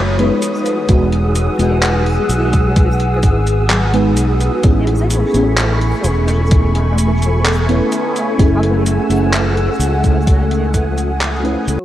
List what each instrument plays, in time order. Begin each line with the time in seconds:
Already playing: fretless electric bass F#1, fm electric piano A3 C#4 D#4 F#4, string machine A3 C#5 B5 D#6
0.19 fm electric piano G#3 B3 D#4 B4, closed hi-hat
0.42 string machine G#4 F#5 E6, closed hi-hat, cabasa
0.66 closed hi-hat, cabasa
0.88 fretless electric bass E1, fm electric piano G#3 B3 D#4 F#4, kick, closed hi-hat, cabasa
1.12 closed hi-hat
1.35 closed hi-hat, cabasa
1.58 fretless electric bass E1, fm electric piano G#3 B3 D#4 F#4, closed hi-hat, cabasa
1.83 clap, closed hi-hat, cabasa
2.06 closed hi-hat
2.29 fretless electric bass B1, closed hi-hat, cabasa
2.53 kick, closed hi-hat, cabasa
2.76 kick, closed hi-hat, cabasa
3.00 closed hi-hat
3.23 fretless electric bass G#1, kick, closed hi-hat, cabasa
3.47 closed hi-hat, cabasa
3.70 clap, closed hi-hat, cabasa
3.93 fm electric piano G#3 B3 D#4 B4, closed hi-hat
4.16 fretless electric bass B1, closed hi-hat, cabasa
4.41 closed hi-hat, cabasa
4.63 fretless electric bass A1, string machine A3 G#5 B5 C#6, fm electric piano B3 C#4 E4 G#4, kick, closed hi-hat, cabasa
4.87 closed hi-hat
5.10 closed hi-hat, cabasa
5.33 fretless electric bass A1, fm electric piano B3 C#4 E4 G#4, closed hi-hat, cabasa
5.57 clap, closed hi-hat, cabasa
5.81 closed hi-hat
6.04 fretless electric bass E1, closed hi-hat, cabasa
6.28 closed hi-hat, cabasa
6.51 kick, closed hi-hat, cabasa
6.75 closed hi-hat
6.98 closed hi-hat, cabasa
7.22 closed hi-hat, cabasa
7.45 clap, closed hi-hat, cabasa
7.68 fm electric piano B3 C#4 E4 B4, closed hi-hat
7.92 closed hi-hat, cabasa
8.16 closed hi-hat, cabasa
8.38 fretless electric bass F#1, fm electric piano A3 C#4 E4 G#4, string machine F#5 E6, kick, closed hi-hat, cabasa
8.63 closed hi-hat
8.86 closed hi-hat, cabasa
9.09 fretless electric bass F#1, fm electric piano A3 C#4 E4 G#4, closed hi-hat, cabasa
9.33 clap, closed hi-hat, cabasa
9.57 closed hi-hat
9.79 fretless electric bass C#2, closed hi-hat, cabasa
10.04 kick, closed hi-hat, cabasa
10.27 string machine D#6, kick, closed hi-hat, cabasa
10.51 closed hi-hat
10.74 kick, closed hi-hat, cabasa
10.98 closed hi-hat, cabasa
11.21 clap, closed hi-hat, cabasa
11.43 fm electric piano A3 C#4 E4 B4, closed hi-hat
11.67 fretless electric bass C#2, closed hi-hat, cabasa